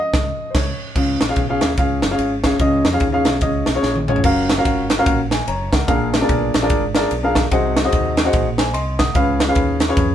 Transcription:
Already playing: F3 G#3 C#4
0.00 D#5
0.13 C#2, kick, snare
0.50 C5
0.55 C#2 C#5, kick, snare, crash
0.95 C#2 C#3 C#4 F4 G#4 F5, kick, crash
1.21 A#1, snare, ride
1.28 C#4 F4 G#4 F5
1.36 B1, kick, ride
1.49 C#4 F4 G#4 F5
1.61 D#2, snare, ride
1.77 C#2 C#4 F4 G#4 F5, kick, ride
2.02 F#1, snare, ride
2.10 C#4 F4 G#4 F5
2.18 G#1, ride
2.43 C#4 F4 G#4 F5, kick, snare, ride
2.59 C#2 C#3 C#4 F4 G#4 D#5, kick, ride
2.85 F2, snare, ride
2.92 C#4 F4 G#4 F5
3.00 D#2, kick, ride
3.12 C#4 F4 G#4 F5
3.25 B1, snare, ride
3.41 C#2 C#4 F4 G#4 D#5, kick, ride
3.66 B1, snare, ride
3.75 C#4 F4 G#4 C#5
3.83 A#1, snare
3.96 high tom
4.08 C#4 F4 G#4 C#5, mid tom
4.16 floor tom
4.24 F#1 C#4 F4 F#4 A#4 F5, kick, crash
4.49 snare, ride
4.57 C#4 F4 F#4 A#4 F5
4.65 G#1, kick, ride
4.90 snare, ride
4.98 C#4 F4 F#4 A#4 F5
5.06 A#1, kick, ride
5.31 G#5, snare, ride
5.47 F#1 C#5 A#5, ride
5.73 C#2 A#4 F#5, kick, snare, ride
5.87 A#1 A#2 D4 F4 G#4 A#4 F5, kick, ride
6.14 snare, ride
6.21 D4 F4 G#4 A#4 D5
6.29 B1, kick, ride
6.54 A#1, snare, ride
6.62 D4 F4 G#4 A#4 D5
6.70 G#1, kick, ride
6.95 D4 F4 G#4 A#4 D5, snare, ride
7.11 B1, ride
7.23 D4 F4 G#4 A#4 F5
7.35 kick, snare, ride
7.51 C2 C3 D#4 F#4 G#4 C5 F#5, kick, ride
7.76 snare, ride
7.85 D#4 F#4 G#4 C5 D#5
7.92 D#2, kick, ride
8.17 snare, ride
8.25 D#4 F#4 G#4 C5 F#5
8.33 A#1, kick, ride
8.58 C5 G#5, snare, ride
8.74 C2 D#5 C6, ride
8.99 F#5 D#6, kick, snare, ride
9.14 C#2 C#3 C#4 F4 G#4 B4 F5, kick, ride
9.40 snare, ride
9.48 C#4 F4 G#4 B4 F5
9.55 D#2, kick, ride
9.80 snare, ride
9.88 C#4 F4 G#4 B4 C#5
9.97 F2, kick, ride

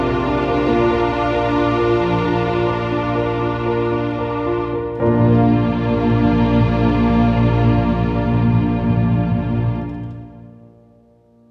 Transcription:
Already playing: A#1 A#2 C3 C4 D4 F4 A#4 C5
0.06 A#4
0.27 D4
0.48 A#4
0.67 A#2 A#3 F4 A#4
0.91 A#4
1.12 D4
1.33 A#4
1.55 F4
1.78 A#4
2.00 F3
2.22 A#4
2.46 F4
2.67 A#4
2.92 D4
3.15 A#4
3.40 F4
3.66 A#4
3.92 D4
4.19 A#4
4.46 F4
4.73 A#4
4.99 A#1 A#2 A#3 D4 F4 A#4
5.07 A#2 A#3
5.13 A#2 D4
5.20 A#2 F4
5.28 A#4
5.34 A#2 F5
5.41 A#2
5.55 A#2
5.62 A#2
5.69 A#2
5.76 A#2
5.83 A#2
5.96 A#2
6.03 A#2
6.10 A#2
6.24 A#2
6.32 A#2
6.53 A#2
6.60 A#2
6.67 A#2
6.74 A#2
6.81 A#2
6.87 A#2
6.94 A#2
7.02 A#2
7.09 A#2
7.16 A#2
7.23 A#2
7.30 A#2
7.37 A#2
7.44 A#2
7.50 A#2
7.58 A#2
7.64 A#2
7.71 A#2
7.77 A#2
7.91 A#2
7.98 A#2
8.05 A#2
8.11 A#2
8.18 A#2
8.25 A#2
8.32 A#2
8.39 A#2
8.46 A#2
8.53 A#2
8.60 A#2
8.68 A#2
8.75 A#2
8.82 A#2
8.90 A#2
8.96 A#2
9.03 A#2
9.09 A#2
9.17 A#2
9.24 A#2
9.31 A#2
9.38 A#2
9.45 A#2
9.52 A#2
9.58 A#2
9.65 A#2

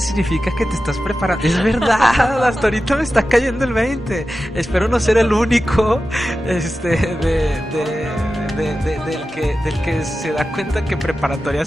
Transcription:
Already playing: A#1 C3 G#3 A#3 D4 G4 C5 A#5
0.26 C6, low conga
0.57 G#3 D4 G4 A#4
0.75 low conga
1.21 low conga
1.70 low conga
2.12 C#3 A#3 C#4
2.17 A#1 F4 G#4 C5, low conga
2.47 high bongo
2.65 low conga
2.81 high bongo
3.10 A#3 C#4 G#4 A#4, low conga
3.29 high bongo
3.60 high bongo, low conga
3.75 low conga
4.06 high bongo, low conga
4.38 high bongo, high conga
4.55 low conga
4.66 C#2 D#3 G#3 A#3 C#4 D#4 F4
4.72 F4 C#5
4.86 high bongo, low conga
5.01 low conga
5.18 high bongo, high conga
5.50 high conga, low conga
5.63 A#3 D#4 F4 A#4, high bongo
5.81 low conga
5.96 high bongo, low conga
6.26 A#3 D#4 F4
6.30 C#5
6.44 high bongo, low conga
6.76 high bongo
6.89 A#3 D#4 F4, high conga, low conga
6.93 C#5
7.19 F1 G#3 F4, kick, closed hi-hat, cabasa
7.24 D#3 G3 C4 F4 D#5 G#5
7.39 closed hi-hat, cabasa
7.54 high bongo, low conga, cabasa
7.71 closed hi-hat, cabasa
7.85 F5, closed hi-hat, high bongo, cabasa
8.03 low conga, cabasa
8.15 G#1 G#3 F4 G4 C5, kick, cabasa
8.34 closed hi-hat, high bongo, cabasa
8.49 G5, finger snap, closed hi-hat, low conga, cabasa
8.66 closed hi-hat, high bongo, cabasa
8.80 kick, cabasa
8.97 low conga, cabasa
9.11 closed hi-hat, high bongo, cabasa
9.29 closed hi-hat, cabasa
9.42 A#1 A#5, high bongo, high conga, low conga, cabasa
9.61 cabasa
9.71 G#3 D4 G#5, kick
9.75 D3 G3 A#3 C4 C5, closed hi-hat, cabasa
9.91 closed hi-hat, high bongo, low conga, cabasa
10.07 cabasa
10.22 closed hi-hat, high bongo, cabasa
10.37 G5, closed hi-hat, low conga, cabasa
10.55 closed hi-hat, cabasa
10.67 D2 G#3 D4 G4 A#4 F5, high bongo, cabasa
10.86 closed hi-hat, low conga, cabasa
11.00 finger snap, kick, closed hi-hat, high bongo, cabasa
11.18 closed hi-hat, cabasa
11.32 low conga, cabasa
11.49 kick, high bongo, cabasa

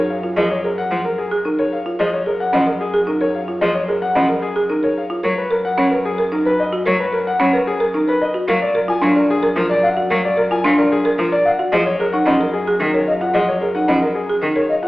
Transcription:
Already playing: F#2 A#4 C#5
0.10 F5
0.23 F4
0.37 F3 G#4 D#5
0.51 C#5
0.64 G#4 A#4
0.78 F#5
0.91 F3
1.05 A#4
1.18 G#4
1.31 G#4
1.45 D#4 A#4
1.59 A#4 C#5
1.73 F5
1.86 F4
1.99 F#2 F3 G#4 D#5
2.13 C#5
2.26 G#4 A#4
2.40 F#5
2.53 F3 C#4 D#5
2.67 A#4
2.81 G#4
2.94 G#4
3.07 D#4 A#4
3.21 A#4 C#5
3.35 F5
3.48 F4
3.61 F3 G#4 D#5
3.74 C#5
3.88 G#4 A#4
4.02 F#5
4.15 F3 C#4 D#5
4.29 A#4
4.42 G#4
4.56 G#4
4.70 D#4 A#4
4.83 A#4 C#5
4.98 F5
5.10 F4
5.23 F#2 F#3 A#4 C#5
5.38 B4
5.51 A#4
5.65 F#5
5.78 F#3 C#4 C#5
5.91 A#4 B4
6.05 G#4
6.18 A#4
6.32 D#4 A#4
6.46 B4
6.60 D#5
6.73 F#4
6.86 F#3 A#4 C#5
7.00 B4
7.13 A#4
7.27 F#5
7.40 F#3 C#4 C#5
7.53 A#4 B4
7.67 G#4
7.80 A#4
7.94 D#4 A#4
8.08 B4
8.22 D#5
8.34 F#4
8.48 F#2 F#3 A#4 F5
8.62 D5
8.75 A#4
8.88 F4 G#5
9.02 F#3 D4 F5
9.16 A#4 D5
9.30 G#4
9.43 A#4
9.56 F3 F4 A#4
9.70 D5
9.83 F5 F#5
9.97 F#4
10.10 F#3 A#4 F5
10.25 D5
10.37 A#4
10.51 F4 G#5
10.64 F#3 D4 F5
10.78 A#4 D5
10.92 G#4
11.05 A#4
11.18 F3 F4 A#4
11.32 D5
11.45 F5 F#5
11.59 F#4
11.72 F#2 F3 G#4 D#5
11.86 C#5
12.00 G#4 A#4
12.13 D#4 F#5
12.26 F3 C#4 D#5
12.40 A#4
12.53 G#4
12.68 G#4
12.80 D#3 D#4 A#4
12.94 A#4 C#5
13.07 D#5 F5
13.21 F4 F#5
13.34 F3 G#4 D#5
13.48 C#5
13.61 G#4 A#4
13.75 D#4 F#5
13.88 F3 C#4 D#5
14.01 A#4
14.15 G#4
14.30 G#4
14.42 D#3 D#4 A#4
14.56 A#4 C#5
14.69 D#5 F5
14.83 F4 F#5

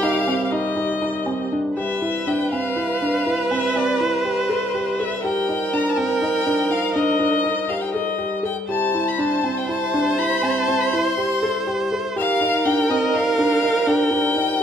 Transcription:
Already playing: D#2 C3 G3 G4
0.03 D#4 F5
0.27 C4
0.45 F5
0.51 D#4 D#5
0.76 D#4
1.02 D#4
1.26 C4
1.52 D4
1.76 C3 E3 G3 G4 B4 E5
2.02 E4
2.27 D4 G5
2.51 C4 F5
2.76 E4
3.02 D4
3.26 E4
3.51 C4 E5
3.75 C4 D5
3.99 E4 C5
4.25 G4
4.49 A4
4.74 G4
5.00 A4 E5
5.23 F3 D#4 G4 A#4 G5
5.49 D#4
5.73 D4 A#5
5.89 A5
5.97 C4 G5
6.22 D#4
6.46 D4
6.70 D#4 F5
6.94 D4 D#5
7.19 D4
7.44 D#4
7.69 G4 F5
7.81 G5
7.94 A4 D#5
8.18 G4
8.43 A4 G5
8.68 C3 E4 G4 C5 A5
8.94 E4
9.08 B5
9.18 D4 A5
9.44 C4
9.57 G5
9.69 E4 A5
9.94 D4
10.18 E4 B5
10.43 C4 A5
10.50 B5
10.58 A5
10.68 C4
10.81 B5
10.93 E4 C6
11.18 G4
11.43 A4
11.67 G4
11.92 A4
12.16 F3 G3 D#4 G4 A#4 F5
12.41 D#4
12.65 D4 G5
12.90 C4 D#5
13.14 D#4 F5
13.39 D4
13.62 D#4
13.87 D4 G5
14.11 D4
14.35 D#4

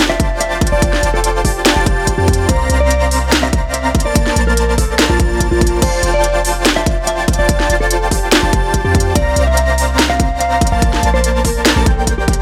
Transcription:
Already playing: F1 F4 C5 D5 G5 A5
0.10 E5
0.20 kick, closed hi-hat
0.40 E5, closed hi-hat
0.61 kick, closed hi-hat
0.67 closed hi-hat
0.72 F1 F4 C5 D5 G5 A5
0.82 kick, closed hi-hat
0.93 snare
1.03 F1 F4 C5 D5 G5 A5, closed hi-hat
1.14 A4
1.24 closed hi-hat
1.45 G4, kick, open hi-hat
1.66 snare, closed hi-hat
1.76 F1 F4 G4 C5 D5 G5 A5
1.86 F1 F4 C5 D5 G5 A5, kick, closed hi-hat
2.07 kick, closed hi-hat
2.18 F2 F4 G4 C5 D5 G5 A5
2.28 kick, closed hi-hat
2.33 closed hi-hat
2.49 C2 C4 C5 D5 F5 A#5, kick, closed hi-hat
2.70 C2 C4 C5 D5 F5 A#5, closed hi-hat
2.80 D5
2.91 closed hi-hat
3.11 open hi-hat
3.32 snare, closed hi-hat
3.43 E5
3.53 kick, closed hi-hat
3.74 E5, closed hi-hat
3.95 kick, closed hi-hat
4.00 closed hi-hat
4.05 A#1 A#3 A#4 C5 D5 A5
4.16 kick, closed hi-hat
4.26 snare
4.36 A#1 A#3 A#4 C5 D5 A5, closed hi-hat
4.47 A#4
4.57 closed hi-hat
4.78 A4, kick, open hi-hat
4.99 snare, closed hi-hat
5.10 A#1 A#3 F4 A#4 C5 D5 A5
5.20 A#1 A#3 A#4 C5 D5 A5, kick, closed hi-hat
5.40 kick, closed hi-hat
5.51 A#1 A#3 F4 A#4 C5 D5 A5
5.61 kick, closed hi-hat
5.67 closed hi-hat
5.82 F1 F4 C5 D5 G5 A5, kick, closed hi-hat, crash
6.03 F1 F4 C5 D5 G5 A5, closed hi-hat
6.14 D5
6.24 closed hi-hat
6.45 open hi-hat
6.65 snare, closed hi-hat
6.76 E5
6.86 kick, closed hi-hat
7.07 E5, closed hi-hat
7.28 kick, closed hi-hat
7.33 closed hi-hat
7.39 F1 F4 C5 D5 G5 A5
7.49 kick, closed hi-hat
7.60 snare
7.70 F1 F4 C5 D5 G5 A5, closed hi-hat
7.80 A4
7.91 closed hi-hat
8.11 G4, kick, open hi-hat
8.32 snare, closed hi-hat
8.43 F1 F4 G4 C5 D5 G5 A5
8.53 F1 F4 C5 D5 G5 A5, kick, closed hi-hat
8.74 kick, closed hi-hat
8.85 F2 F4 G4 C5 D5 G5 A5
8.95 kick, closed hi-hat
9.00 closed hi-hat
9.15 C2 C4 C5 D5 F5 A#5, kick, closed hi-hat
9.36 C2 C4 C5 D5 F5 A#5, closed hi-hat
9.47 E5
9.57 closed hi-hat
9.78 open hi-hat
9.99 snare, closed hi-hat
10.10 F5
10.20 kick, closed hi-hat
10.40 F5, closed hi-hat
10.61 kick, closed hi-hat
10.67 closed hi-hat
10.72 A#1 A#3 A#4 C5 D5 F5 A5
10.82 kick, closed hi-hat
10.93 snare
11.03 A#1 A#3 A#4 C5 D5 A5, closed hi-hat
11.14 C5
11.24 closed hi-hat
11.45 A#4, kick, open hi-hat
11.65 snare, closed hi-hat
11.76 A#1 A#3 A4 A#4 C5 D5 A5
11.86 A#1 A#3 A#4 C5 D5 G5, kick, closed hi-hat
12.07 kick, closed hi-hat
12.18 G4
12.28 kick, closed hi-hat
12.33 closed hi-hat

